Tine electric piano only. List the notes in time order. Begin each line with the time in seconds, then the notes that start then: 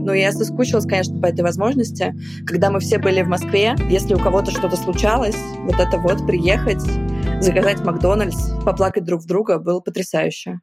Already playing: D3 F#3 A3 C4 D#4
0.67 G2 D3 F3 A3
0.72 B3 E4
2.59 G2 D3 F3
2.64 A3 B3 E4
3.75 C3 G3 A3
3.80 B3 E4
4.13 G3 A3 C4
4.18 B3 E4
6.06 D3 F#3 A3
6.11 C4 D#4
6.83 D3 F3 A3
6.87 B3 E4
7.20 D3 F3 A3
7.25 B3 E5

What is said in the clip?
Но я соскучилась, конечно, по этой возможности. Когда мы все были в Москве, если у кого-то что-то случалось, вот это вот приехать, заказать Макдональдс, поплакать друг в друга было потрясающе.